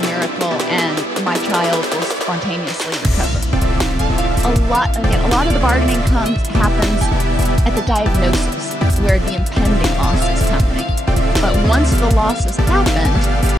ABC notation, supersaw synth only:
X:1
M:4/4
L:1/16
Q:"Swing 16ths" 1/4=159
K:Ddor
V:1 name="Supersaw synth"
[B,EGde]2 z3 [B,EGda] [B,EGde]2 [B,EGde]2 z3 [B,EGda] [B,EGde]2 | [B,EGde]2 z2 [B,EGde]2 z8 z2 | [CFAde]2 z3 [CFAdg] [CFAde]2 [CFde]2 [CFAdf] [CFAde]3 [CFAde]2 | [CAd]2 z3 [CFAdg] [CFAde]2 [CFAde]2 [CFAdf] [CFAde]3 [CFAde]2 |
[B,EGde]2 z3 [B,EGda] [B,EGde]2 [B,EGde]2 [B,EGdg] [B,EGde]3 [B,EGde]2 | [Ee]2 z3 [B,EGda] [B,EGde]2 [B,EGde]2 z3 [B,EGdg]2 [B,EGda] | [CFAde]2 z3 [CFAdg] [CFAde]2 [CFAde]2 [CFAdf] [CFAde]3 [CFAde]2 | [Ade]2 z3 [CFAdg] [CFAde]2 [CFAde]2 [CFAdf] [CFAde]3 [B,GAdf]2 |
[B,GAdf]2 z3 [B,GAda] [B,GAdf]2 [B,GAde]2 [B,GAdg] [B,GAdf]3 [B,GAdf]2 |]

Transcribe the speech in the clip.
miracle and my child will spontaneously recover. A lot again, a lot of the bargaining comes happens at the diagnosis where the impending loss is coming. But once the loss has happened,